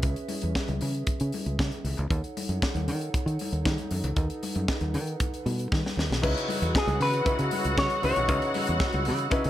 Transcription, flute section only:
Already playing: C#4 G#4 B4 E5
2.10 D#4 A4 C#5 F#5
4.16 B4 F#5
6.22 G#4 C#5 B5 E6

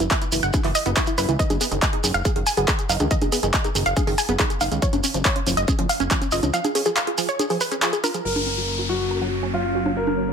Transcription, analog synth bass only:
0.00 F#1
0.32 F#1
0.43 F#1
0.64 F#1
0.86 F#1
1.18 F#1
1.29 C#2
1.50 F#1
1.71 F#1
2.04 F#1
2.14 F#1
2.36 F#1
2.57 F#1
2.89 F#1
3.00 C#2
3.22 F#1
3.43 F#1
3.75 F#1
3.86 F#1
4.07 F#1
4.29 F#1
4.61 F#1
4.71 C#2
4.93 F#1
5.14 F#1
5.46 F#1
5.57 F#1
5.79 F#1
6.00 F#1
6.32 F#1
6.43 C#2
8.25 F#1

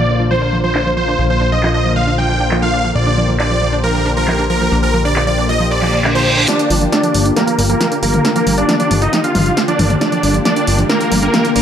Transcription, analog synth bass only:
Already playing: A#1
1.19 A#1
2.95 A#1
4.72 A#1
6.70 G1
7.14 G1
7.59 G1
8.03 G1
8.47 G1
8.91 G1
9.35 G1
9.79 G1
10.23 G1
10.67 G1
11.12 G1
11.56 G1

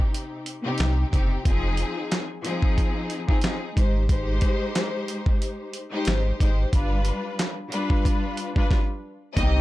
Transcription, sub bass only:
0.80 C2
1.13 F#1
1.46 F1
3.77 G#1
6.07 G#1
6.41 G#1
6.73 G1
9.37 C2

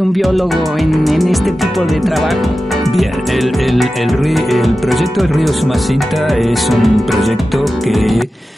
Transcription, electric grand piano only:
0.51 G3 B3 F#4 A4
0.92 G3 B3 F#4 A4
1.33 G3 B3 F#4 A4
1.88 G3 B3 F#4 A4
2.29 G3 B3 F#4 A4
2.70 G3 B3 F#4 A4
3.11 G3 B3 F#4 A4
3.53 G3 B3 F#4 A4
4.08 G3 B3 F#4 A4
4.50 G3 B3 F#4 A4
4.90 G3 B3 F#4 A4
5.32 G3 B3 F#4 A4
5.73 G3 B3 F#4 A4
6.29 G3 B3 F#4 A4
6.70 G3 B3 F#4 A4
7.11 G3 B3 F#4 A4
7.53 G3 B3 F#4 A4
7.94 G3 B3 F#4 A4

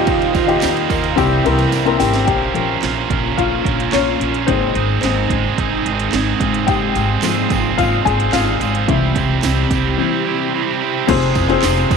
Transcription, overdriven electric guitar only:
0.07 D#3 G3 A#3 D#4 F4
0.34 A#3 D#4 F4
0.62 D#3 G3 A#3 D#4 F4
0.89 A#3 D#4 F4
1.16 G3 C4 E4 G4
1.43 C4 E4 G4
1.71 C3 G3 C4 E4 G4
1.98 C4 E4 G4
2.26 A#2 F3 C#4 F4 A#4
2.53 C#4 F4 A#4
2.81 A#2 F3 C#4 F4 A#4
3.09 C#4 F4 A#4
3.36 F3 C#4 F4 A#4
3.64 C#4 F4 A#4
3.92 A#2 F3 C#4 F4 A#4
4.19 C#4 F4 A#4
4.47 G#2 D#3 G#3 C4 D#4 G#4
4.74 G#3 C4 D#4 G#4
5.02 G#2 D#3 G#3 C4 D#4 G#4
5.29 G#3 C4 D#4 G#4
5.57 G#3 C4 D#4 G#4
5.84 G#3 C4 D#4 G#4
6.12 G#2 D#3 G#3 C4 D#4 G#4
6.40 C4 F4 G#4
6.68 G#3 C4 F4 G#4
6.94 C4 F4 G#4
7.23 G#3 C4 F4 G#4
7.50 C4 F4 G#4
7.78 G#3 C4 F4 G#4
8.06 C4 F4 G#4
8.33 G#3 C4 F4 G#4
8.60 C4 F4 G#4
8.87 C3 G3 C4 E4 G4
9.15 C4 E4 G4
9.43 C3 G3 C4 E4 G4
9.70 C4 E4 G4
9.97 G3 C4 E4 G4
10.25 C4 E4 G4
10.53 C3 G3 C4 E4 G4
10.80 C4 E4 G4
11.08 F2 C3 F3 G#3 F4 G#4
11.36 F3 G#3 F4 G#4
11.63 F2 C3 F3 G#3 F4 G#4
11.91 G#3 F4 G#4

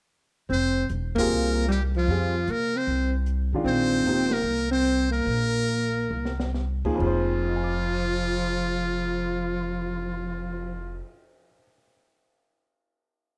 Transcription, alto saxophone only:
0.50 C4
1.15 A#3
1.68 G3
1.96 F3
2.50 A#3
2.76 C4
3.65 C4
4.31 A#3
4.71 C4
5.11 A#3
7.01 F3

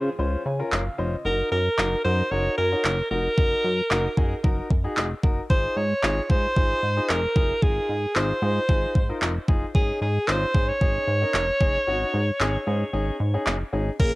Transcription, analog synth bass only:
0.19 C#2
0.46 C#3
0.72 F#1
0.99 F1
1.25 F#1
1.52 F#2
1.78 F#1
2.05 F#2
2.32 F#1
2.58 F#2
2.85 F#1
3.11 F1
3.38 F#1
3.64 F#2
3.91 F#1
4.17 F#2
4.44 F#1
4.70 F#2
4.97 F1
5.23 F#1
5.50 G#1
5.77 G#2
6.03 G#1
6.30 G#2
6.56 G#1
6.83 G#2
7.09 F1
7.36 F#1
7.62 G#1
7.89 G#2
8.16 G#1
8.42 G#2
8.69 G#1
8.95 G#2
9.22 F1
9.48 F#1
9.75 G#1
10.01 G#2
10.28 G#1
10.55 G#2
10.81 G#1
11.07 G#2
11.34 F1
11.61 F#1
11.87 G#1
12.14 G#2
12.40 G#1
12.67 G#2
12.93 G#1
13.20 G#2
13.47 F#1
13.73 G#1
14.00 A#1

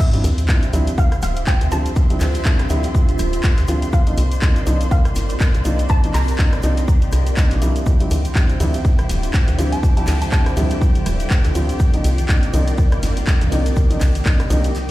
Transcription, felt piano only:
0.13 F3 G3 C4 D4 E4
0.49 F3 G3 C4 D4 E4
0.73 F3 G3 C4 D4 E4
1.72 F3 G3 C4 D4 F4
2.10 F3 G3 C4 D4 E4
2.46 F3 G3 C4 D4 E4
2.70 F3 G3 C4 D4 E4
3.68 F3 G3 C4 D4 F4
4.07 F3 A#3 C4 D4 D#4
4.42 F3 A#3 C4 D4 D#4
4.67 F3 A#3 C4 D4 D#4
5.65 F3 A#3 C4 D4 D#4
6.04 F3 A#3 C4 D4 D#4
6.39 F3 A#3 C4 D4 D#4
6.63 F3 A#3 C4 D4 D#4
7.37 F3 A#3 C4 D4 D#4
7.62 F3 G3 C4 D4 E4
8.00 F3 G3 C4 D4 E4
8.36 F3 G3 C4 D4 E4
8.60 F3 G3 C4 D4 E4
9.59 F3 G3 C4 D4 F4
9.97 F3 G3 C4 D4 E4
10.32 F3 G3 C4 D4 E4
10.57 F3 G3 C4 D4 E4
11.55 F3 G3 C4 D4 F4
11.94 F3 A#3 C4 D4 D#4
12.29 F3 A#3 C4 D4 D#4
12.54 F3 A#3 C4 D4 D#4
13.52 F3 A#3 C4 D4 D#4
13.90 F3 A#3 C4 D4 D#4
14.26 F3 A#3 C4 D4 D#4
14.50 F3 A#3 C4 D4 D#4

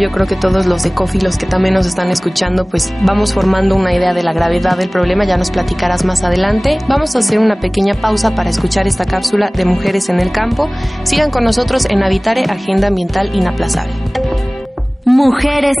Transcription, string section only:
Already playing: G3 B3 D4 E4 F#4
0.18 G3 B3 D4 E4 F#4
1.16 G3 B3 D4 E4 F#4
1.98 G3 B3 D4 E4 F#4
2.77 A3 B3 C4 E4 G4
3.90 A3 B3 C4 E4 G4
4.38 A3 B3 C4 E4 G4
5.03 G3 B3 D4 E4 F#4
5.35 G3 B3 D4 E4 F#4
6.32 G3 B3 D4 E4 F#4
7.14 G3 B3 D4 E4 F#4
7.93 A3 B3 C4 E4 G4
9.06 A3 B3 C4 E4 G4
9.54 A3 B3 C4 E4 G4
10.19 G3 B3 D4 E4 F#4
10.51 G3 B3 D4 E4 F#4
11.48 G3 B3 D4 E4 F#4
12.30 G3 B3 D4 E4 F#4
13.09 A3 B3 C4 E4 G4
14.23 A3 B3 C4 E4 G4

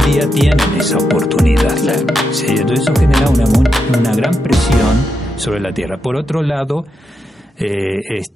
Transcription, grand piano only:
Already playing: D#3 G#3 A#3 G4
0.89 D#3 G#3 A#3 G4
1.37 D#3 A#3 C4
1.41 G4
2.47 D#3 A#3 C4 G4
2.94 C3 G#3 A#3
2.98 G4
4.50 C#3 G#3 A#3
4.55 F4
4.69 C#3 G#3
4.73 A#3 F4

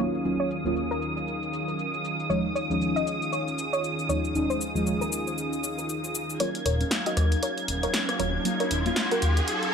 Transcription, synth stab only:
0.00 D#2 F#3 A#3 C#4 F4
0.24 D#2 F#3 A#3 C#4 F4
0.64 D#2 F#3 A#3 C#4 F4
2.29 D#2 F3 G#3 C#4 D#4
2.69 D#2 F3 G#3 C#4 D#4
4.09 D#2 F3 G#3 C#4 D#4
4.34 D#2 F3 G#3 C#4 D#4
4.74 D#2 F3 G#3 C#4 D#4
6.40 F#3 A#3 C#4 F4
6.80 F#3 A#3 C#4 F5
8.19 F#3 A#3 C#4 F4
8.45 F#3 A#3 C#4 F4
8.85 F#3 A#3 C#4 F4

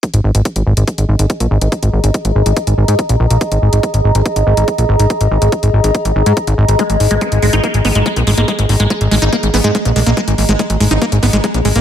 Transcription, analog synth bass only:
0.14 G#1
0.24 G#1
0.35 G#1
0.56 G#1
0.66 G#1
0.77 G#1
0.98 G#1
1.09 G#1
1.19 G#1
1.40 A#1
1.51 G#1
1.61 G#1
1.83 G#1
1.93 G#1
2.04 G#1
2.25 G#1
2.35 G#1
2.46 G#1
2.67 G#1
2.78 G#1
2.88 G#2
3.09 A#1
3.20 A#1
3.30 A#1
3.52 G#1
3.62 G#1
3.73 G#1
3.94 G#1
4.04 G#1
4.15 G#1
4.36 G#1
4.47 G#1
4.57 G#1
4.78 A#1
4.89 G#1
4.99 G#1
5.21 G#1
5.31 G#1
5.42 G#1
5.63 G#1
5.73 G#1
5.84 G#1
6.05 G#1
6.16 G#1
6.26 G#2
6.47 G#1
6.58 G#1
6.69 G#1
6.90 G#1
7.00 G#1
7.11 G#1
7.32 G#1
7.42 G#1
7.53 G#1
7.74 G#1
7.85 G#1
7.95 G#1
8.16 A#1
8.27 G#1
8.38 G#1
8.59 G#1
8.69 G#1
8.80 G#1
9.01 G#1
9.11 G#1
9.22 G#1
9.43 G#1
9.54 G#1
9.64 G#2
9.85 A#1
9.96 A#1
10.06 A#1
10.28 G#1
10.38 G#1
10.49 G#1
10.70 G#1
10.80 G#1
10.91 G#1
11.12 G#1
11.23 G#1
11.33 G#1
11.54 A#1
11.65 G#1
11.76 G#1

